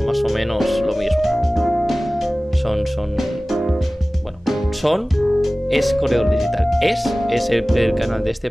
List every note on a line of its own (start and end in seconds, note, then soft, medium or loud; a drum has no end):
0.00 0.59 C#2 medium
0.00 0.12 G#4 soft
0.00 0.29 G#4 medium
0.00 0.12 C#5 medium
0.28 0.61 C5 medium
0.28 closed hi-hat medium
0.59 1.21 G#1 medium
0.59 0.83 G#3 medium
0.59 0.83 C4 medium
0.59 0.84 D#4 medium
0.59 0.84 F4 medium
0.59 0.87 C#5 medium
0.59 snare loud
0.59 closed hi-hat medium
0.87 0.92 D5 medium
0.87 open hi-hat soft
0.93 1.26 D#5 medium
1.11 kick medium
1.24 1.85 A#1 medium
1.24 2.24 F5 medium
1.24 closed hi-hat medium
1.43 kick medium
1.43 closed hi-hat medium
1.55 2.47 G#3 medium
1.55 2.47 C4 medium
1.55 2.47 D#4 medium
1.55 1.64 E4 medium
1.55 kick medium
1.55 closed hi-hat medium
1.63 2.51 F4 medium
1.89 2.50 D2 medium
1.89 snare loud
1.89 closed hi-hat medium
2.21 4.11 C5 medium
2.21 closed hi-hat medium
2.53 3.14 C#2 medium
2.53 kick loud
2.53 closed hi-hat medium
2.86 closed hi-hat medium
3.17 3.79 F2 medium
3.17 snare loud
3.17 closed hi-hat medium
3.49 3.74 G#3 medium
3.49 3.74 C4 medium
3.49 3.74 D#4 medium
3.49 3.74 F4 medium
3.49 closed hi-hat medium
3.69 kick medium
3.81 4.48 F2 medium
3.81 kick medium
3.81 snare soft
3.81 closed hi-hat medium
4.01 kick medium
4.01 closed hi-hat medium
4.14 kick medium
4.14 closed hi-hat medium
4.46 5.08 G1 medium
4.46 4.70 G#3 medium
4.46 4.71 C4 medium
4.46 4.71 D#4 medium
4.46 4.71 G#4 medium
4.46 snare loud
4.46 closed hi-hat medium
4.64 kick medium
4.79 closed hi-hat medium
5.11 5.72 F#1 medium
5.11 5.46 G#4 medium
5.11 kick loud
5.11 closed hi-hat medium
5.44 5.78 C5 medium
5.44 closed hi-hat medium
5.75 6.37 C#2 medium
5.75 6.10 C#5 loud
5.75 snare medium
5.75 closed hi-hat medium
6.07 6.32 G#3 medium
6.07 6.32 A#3 medium
6.07 6.32 C#4 medium
6.07 6.32 F4 medium
6.07 closed hi-hat medium
6.11 6.40 D#5 medium
6.27 kick medium
6.40 7.04 A#1 medium
6.40 7.41 F5 medium
6.40 closed hi-hat medium
6.59 kick medium
6.72 kick medium
6.72 closed hi-hat medium
7.04 7.66 G#1 medium
7.04 7.67 G#3 medium
7.04 7.67 A#3 medium
7.04 7.68 C#4 medium
7.04 7.96 G#4 medium
7.04 snare loud
7.04 closed hi-hat medium
7.37 8.32 C5 medium
7.37 closed hi-hat medium
7.69 8.30 F#1 medium
7.69 8.16 G#3 medium
7.69 8.16 A#3 medium
7.69 8.16 C#4 medium
7.69 8.17 F4 medium
7.69 kick loud
7.69 closed hi-hat medium
8.02 closed hi-hat medium